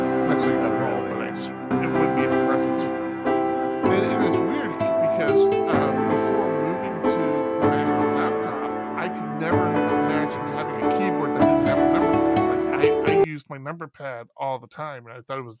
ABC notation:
X:1
M:4/4
L:1/16
Q:"Swing 16ths" 1/4=127
K:Dmix
V:1 name="Oud"
z16 | z16 | F4 F4 E4 G2 A2- | A8- A2 z6 |
z16 | z16 | E2 D4 F2 F4 A2 G2 |]
V:2 name="Upright piano"
[CEG] z [CEG] [CEG]6 z6 z | [CEG] z [CEG] [CEG]6 z2 [CEG]4 z | [CEA] z [CEF] [CEA]6 z6 z | [CEG] z [CEA] [CEA]6 z2 [CEA]4 z |
[DFA] z [DFA] [DFA]6 z6 z | [DFA] z [DFB] [DFA]6 z2 [DFA]4 z | [DEF]2 z [DEF] z [DEA]6 z4 z |]
V:3 name="Upright piano" clef=bass
[C,,C,]12- [C,,C,]2 [C,,C,]2- | [C,,C,]12- [C,,C,]2 z2 | [A,,,A,,]16 | [A,,,A,,]16 |
[A,,,A,,]16 | [A,,,A,,]16 | [D,,D,]16 |]